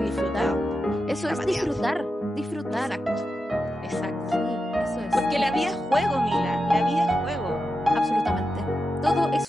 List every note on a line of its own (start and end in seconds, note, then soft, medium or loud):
0.00 0.45 C#2 soft
0.00 0.38 A#3 soft
0.00 0.38 C#4 soft
0.00 0.38 E4 soft
0.00 0.20 A#5 medium
0.18 0.41 C#5 medium
0.40 0.85 D#2 soft
0.40 0.82 G3 soft
0.40 0.82 C#4 soft
0.40 0.83 D#4 soft
0.40 0.85 A#4 medium
0.84 1.30 G#2 soft
0.84 3.07 G#4 medium
1.31 1.74 G#3 soft
1.31 1.74 B3 soft
1.31 1.74 D#4 soft
1.78 2.17 G#3 soft
1.78 2.17 B3 soft
1.78 2.17 D#4 soft
2.21 2.63 G#2 soft
2.65 3.05 G#3 soft
2.65 3.05 B3 soft
2.65 3.05 D#4 soft
3.06 3.47 G#3 soft
3.06 3.48 B3 soft
3.06 3.48 D#4 soft
3.06 3.50 E5 medium
3.50 3.91 D#1 soft
3.50 3.91 D#2 soft
3.50 4.32 D#5 medium
3.92 4.29 F#3 soft
3.92 4.29 A#3 soft
3.92 4.30 D#4 soft
4.32 4.70 F#3 soft
4.32 4.70 A#3 soft
4.32 4.70 D#4 soft
4.32 4.73 F5 medium
4.73 5.13 A#1 soft
4.73 5.13 A#2 soft
4.73 5.13 D#5 medium
5.13 5.51 F#3 soft
5.13 5.51 A#3 soft
5.13 5.51 D#4 soft
5.13 5.54 G#5 medium
5.53 5.90 F#3 soft
5.53 5.90 A#3 soft
5.53 5.90 D#4 soft
5.53 5.93 F#5 medium
5.92 6.31 F1 soft
5.92 6.31 F2 soft
5.92 6.31 G#5 medium
6.31 6.68 F3 soft
6.31 6.69 A#3 soft
6.31 6.68 D4 soft
6.31 6.71 A#5 medium
6.70 7.07 F3 soft
6.70 7.07 A#3 soft
6.70 7.07 D4 soft
6.70 7.09 G#5 medium
7.08 7.46 F#1 soft
7.08 7.47 F#2 soft
7.08 7.66 F#5 medium
7.48 7.84 D#3 soft
7.48 7.84 A#3 soft
7.48 7.84 D#4 soft
7.86 8.24 D#3 soft
7.86 8.25 A#3 soft
7.86 8.25 D#4 soft
7.86 8.27 G#5 medium
8.25 8.66 F#1 soft
8.25 8.66 F#2 soft
8.25 9.07 F#5 medium
8.67 9.04 C#3 soft
8.67 9.04 A#3 soft
8.67 9.04 F#4 soft
9.06 9.44 C#3 soft
9.06 9.44 A#3 soft
9.06 9.44 F#4 soft
9.06 9.45 G#5 medium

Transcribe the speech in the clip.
disfrutado. Eso es disfrutar, disfrutar. Exacto, exacto. Sí, eso es. Porque la vida es juego, Mila, la vida es juego. Absolutamente. Todo es